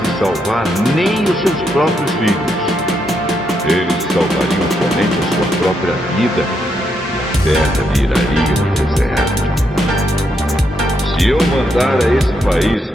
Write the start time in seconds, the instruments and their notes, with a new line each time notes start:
Already playing: supersaw synth F2 C3 A3 F4 C5, ambient pad G4 C5 F5 A5, riser
0.05 snare, closed hi-hat
0.25 shaker
0.35 closed hi-hat, shaker
0.45 closed hi-hat
0.65 snare, closed hi-hat
0.76 shaker
0.86 supersaw synth G2 D3 A#3 A4, snare, closed hi-hat
1.06 snare, closed hi-hat
1.16 closed hi-hat
1.26 snare, closed hi-hat
1.46 snare, open hi-hat, shaker
1.67 snare, closed hi-hat
1.87 snare
1.98 closed hi-hat
2.07 snare, closed hi-hat
2.28 snare, open hi-hat
2.48 supersaw synth D2 A3 F4, ambient pad D4, snare, closed hi-hat
2.68 snare, closed hi-hat
2.79 closed hi-hat
2.88 snare, closed hi-hat
3.09 snare, open hi-hat, shaker
3.29 snare, closed hi-hat
3.49 snare, shaker
3.60 closed hi-hat, shaker
3.70 snare, closed hi-hat
3.90 snare, open hi-hat
4.00 shaker
4.10 supersaw synth C2 C3 G3 D#4 G4, ambient pad C4, snare, closed hi-hat
4.20 snare
4.29 ambient pad F4, snare, closed hi-hat
4.41 snare, closed hi-hat
4.50 ambient pad D#5, snare, closed hi-hat
4.55 ambient pad A#4
4.61 snare
4.71 snare, open hi-hat, shaker
4.81 snare
4.91 snare, closed hi-hat
5.02 snare
5.11 snare
5.22 snare, closed hi-hat
5.32 snare, closed hi-hat
5.42 snare
5.52 snare, open hi-hat
5.62 snare
5.72 supersaw synth F2 A3 F4 C5
7.34 wobble bass G1, supersaw synth G3 A#3 G4, kick, closed hi-hat, crash, sub drop
7.55 synth stab A#3 A4 G5, closed hi-hat
7.65 closed hi-hat
7.75 closed hi-hat
7.95 wobble bass A#1, kick, open hi-hat, shaker
8.15 snare, closed hi-hat
8.36 synth stab A#3 A4 G5
8.46 closed hi-hat
8.56 wobble bass G2, closed hi-hat
8.76 wobble bass D2, open hi-hat
8.96 wobble bass G1, kick, closed hi-hat
9.17 synth stab A#3 A4 G5, kick, closed hi-hat
9.27 closed hi-hat
9.37 closed hi-hat
9.57 wobble bass A#1, kick, open hi-hat, shaker
9.68 wobble bass G1
9.78 snare, closed hi-hat
9.88 synth stab A#3 A4 G5
9.98 shaker
10.08 closed hi-hat, shaker
10.18 closed hi-hat
10.29 wobble bass F1
10.38 wobble bass D2, open hi-hat
10.49 shaker
10.59 wobble bass G1, kick, closed hi-hat
10.79 synth stab A#3 A4 G5, closed hi-hat
10.89 closed hi-hat
10.99 closed hi-hat
11.20 wobble bass A#1, kick, open hi-hat, shaker
11.40 snare, closed hi-hat
11.71 closed hi-hat
11.80 wobble bass G2, closed hi-hat
12.01 wobble bass D2, open hi-hat
12.21 wobble bass G1, kick, closed hi-hat
12.41 kick, closed hi-hat
12.52 closed hi-hat
12.61 closed hi-hat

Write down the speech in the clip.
de salvar nem os seus próprios filhos. Eles salvariam somente a sua própria vida e a terra viraria um deserto. Se eu mandar a esse país